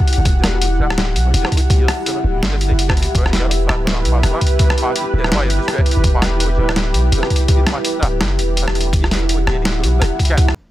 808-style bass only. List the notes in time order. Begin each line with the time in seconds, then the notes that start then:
0.18 F#1
0.25 E1
0.80 D1
1.15 B1
1.34 E1
2.24 D1
2.42 G1
2.71 F#1
3.15 E1
3.69 D1
4.05 B1
4.23 E1
5.14 D1
5.32 G1
5.97 F#1
6.04 E1
6.58 D1
6.94 B1
7.12 E1
8.02 D1
8.21 F#1
8.39 E1
8.93 E1
9.47 D1
9.83 B1
10.02 E1